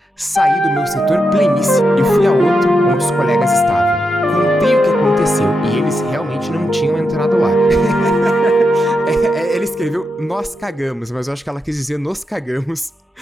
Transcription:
0.15 D3
0.27 G3
0.35 G5
0.48 A#3
0.76 F4 F5
0.90 F5
0.97 D#5
1.26 G4
1.38 D5
1.68 C5
1.78 A#4
2.09 G#4
2.19 G4
2.40 F4
2.94 C5
3.01 A#4
3.41 G#2 F5
3.66 G#4
3.71 D#3
3.97 C4
4.05 G#3
4.23 D5
4.64 C5
4.95 A#4
5.05 G#4
6.68 D3 A#4
6.74 G3
6.80 A#3
6.86 F4
6.92 G4

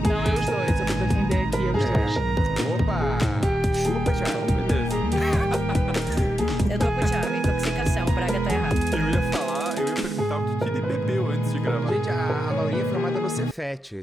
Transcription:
Already playing: B2 D#3 G#3 A#3 D#4 A#5
0.05 G#1 G#2 G#4 G#5, kick, closed hi-hat
0.26 G#1 B2, kick, closed hi-hat
0.36 closed hi-hat
0.47 D#3 A#4, closed hi-hat
0.68 G#1 G#3 B4, kick, closed hi-hat
0.89 A#2, snare, clap, closed hi-hat
1.00 B1
1.10 G#1, kick, closed hi-hat
1.31 G#1 D#3 A#5, kick, closed hi-hat
1.53 B2 A#4 B5, closed hi-hat
1.74 G#2 G#4 A#5
1.84 G#1
1.95 G#2 B2, kick
2.16 B1 D#3 A#4
2.37 G#1 G#3 B4, kick
2.58 A#2, snare, clap
2.79 G#1, kick
3.00 D#3 G#4
3.21 G#2 B2, kick, snare, clap
3.43 D#1 D#3 A#3 G4 G5, kick, closed hi-hat
3.64 D#1 G3, kick, closed hi-hat
3.74 closed hi-hat
3.85 A#3 G#4, closed hi-hat
4.06 D#1 D#4 A#4, kick, closed hi-hat
4.27 D#5, snare, clap, closed hi-hat
4.48 D#1, kick, closed hi-hat
4.69 D#1 A#3 G#5, kick, closed hi-hat
4.90 G3 G#4 A#5, closed hi-hat
5.01 D#2
5.12 D#3 G4 G5, closed hi-hat
5.33 C#1 G3, kick, closed hi-hat
5.54 A#3 A#4, closed hi-hat
5.74 D#1 D#4 B4, kick, closed hi-hat
5.96 A#4 D#5, snare, clap, closed hi-hat
6.01 closed hi-hat
6.07 D#2, closed hi-hat
6.12 closed hi-hat
6.17 D#1 G4, kick, closed hi-hat
6.38 D#2 A#3 G#4, closed hi-hat
6.49 D#1, snare
6.59 D#1 G3, kick, closed hi-hat
6.80 E1 E3 B3 G#4 G#5, kick, closed hi-hat
7.02 E1 G#3, kick, closed hi-hat
7.12 closed hi-hat
7.23 B3 A#4, closed hi-hat
7.44 E1 E4 B4, kick, closed hi-hat
7.65 E5, snare, clap, closed hi-hat
7.76 G#1
7.86 E1, kick, closed hi-hat
8.07 E1 B3 A#5, kick, closed hi-hat
8.28 G#3 A#4 B5, closed hi-hat
8.49 E2 E3 G#4 G#5, closed hi-hat
8.60 E1
8.71 E2 G#3, kick, closed hi-hat
8.76 closed hi-hat
8.81 closed hi-hat
8.87 closed hi-hat
8.92 G#1 B3 A#4, closed hi-hat
9.13 E1 E4 B4, kick, closed hi-hat
9.34 E5, snare, clap, closed hi-hat
9.41 closed hi-hat
9.48 closed hi-hat
9.55 closed hi-hat
9.61 closed hi-hat
9.66 closed hi-hat
9.71 closed hi-hat
9.76 B3 G#4, closed hi-hat
9.87 closed hi-hat
9.97 G#3, snare, clap, open hi-hat
10.18 G#2 D#3 G#3 G#4
10.40 B2
10.61 D#3 A#4
10.82 G#3 B4
11.03 A#2
11.45 D#3
11.67 B2 A#4
11.88 G#2 G#4
12.09 B2
12.29 D#3 A#4
12.50 G#3 C#5
12.72 A#3 B4
12.94 G4
13.14 D#3 G#4
13.36 B2

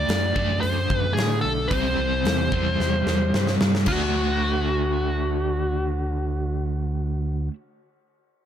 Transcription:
Already playing: D3 A3 D4 D5
0.08 F#2, snare, open hi-hat
0.35 F#2 D3 A3 D4, kick
0.61 F#2 C5, open hi-hat
0.90 F#2, kick
0.98 B4
1.13 A2 G#4
1.17 snare, open hi-hat
1.41 B1 A4
1.68 C2 C3 C5, kick, open hi-hat
1.72 G3 C4
1.98 C2
2.24 E2, snare, open hi-hat
2.52 E2 C3 G3 C4, kick
2.79 E2, snare
3.06 E2, snare
3.34 G2, snare
3.47 snare
3.61 G2, snare
3.75 snare
3.86 D2 D3 A3 F#4, kick, crash
3.91 D4

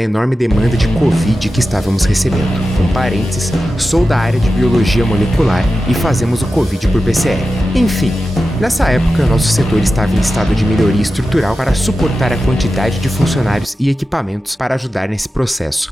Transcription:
0.50 B0 B1, kick, open hi-hat
0.80 A1 A2, kick, open hi-hat
0.95 E1 E2
1.11 snare, open hi-hat
1.25 B0 B1
1.41 open hi-hat
1.55 B0 B1
1.71 open hi-hat
2.01 F#1 F#2, kick, open hi-hat
2.31 B0 B1, snare, open hi-hat
2.61 open hi-hat
2.76 F#1 F#2, kick
2.91 kick, open hi-hat
3.22 open hi-hat
3.52 E1 E2, snare, open hi-hat
3.67 B0 B1
3.83 open hi-hat
3.97 A1 A2, kick
4.13 open hi-hat
4.43 F#1 F#2, kick, open hi-hat
4.73 snare, open hi-hat
4.88 B0 B1, kick
5.03 open hi-hat
5.33 B0 B1, kick, crash
5.64 A1 A2, kick, open hi-hat
5.78 E1 E2
5.94 snare, open hi-hat
6.09 B1
6.25 open hi-hat
6.39 B0 B1
6.54 open hi-hat
6.84 F#1 F#2, kick, open hi-hat
7.14 B0 B1, snare, open hi-hat
7.46 open hi-hat
7.60 F#1 F#2, kick
7.75 kick, open hi-hat
8.06 open hi-hat
8.35 E1 E2, snare, open hi-hat
8.50 B0 B1
8.66 open hi-hat
8.81 A1 A2, kick
8.96 E1 E2, open hi-hat
9.26 D1 D2, kick, open hi-hat
9.41 A1 A2
9.56 B0 B1, snare, open hi-hat
9.87 A1 A2, kick, open hi-hat
10.02 F#1 F#2
10.16 B0 B1, kick, crash
10.47 A1 A2, kick, open hi-hat
10.63 E1 E2
10.77 snare, open hi-hat
10.93 B0 B1
11.07 open hi-hat
11.24 B0 B1
11.37 open hi-hat
11.68 F#1 F#2, kick, open hi-hat
11.98 B0 B1, snare, open hi-hat
12.29 open hi-hat
12.43 F#1 F#2, kick
12.60 kick, open hi-hat
12.91 open hi-hat
13.20 E1 E2, snare, open hi-hat
13.35 B0 B1
13.51 open hi-hat

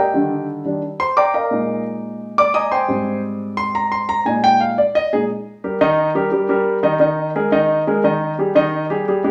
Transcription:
Already playing: D5 D#5 G5
0.00 G4
0.14 D3 D#3 G3
0.65 D#3 G3 D4
1.00 C5 C6
1.17 D5 G5 A#5 D6
1.34 A#4 D#5 F5 A#5
1.51 A#2 G#3 D#4
2.38 D5 D6
2.54 D#5 G#5 A#5 D#6
2.71 C5 G5 G#5 C6
2.88 G#2 G3 C4
3.57 C6
3.75 A#5
3.92 C6
4.09 A#5
4.25 A#2 G#3 D#4 G#5
4.44 G5
4.60 F5
4.78 D5
4.95 D#5
5.13 A#2 G#3 D#4 G#4
5.64 G3 G4 A#4
5.81 D#3 D#4 D#5
6.15 G3 G4 A#4
6.32 G3 G4 A#4
6.49 G3 G4 A#4
6.83 D#3 D#4 D#5
7.00 D#3 D#4 D#5
7.36 G#3 G#4 A#4
7.52 D#3 D#4 D#5
7.87 G#3 G#4 A#4
8.04 D#3 D#4 D#5
8.38 G3 G4 G#4
8.55 D#3 D#4 D#5
8.90 G3 G4 G#4
9.08 G3 G4 G#4
9.24 G#3 G4 G#4

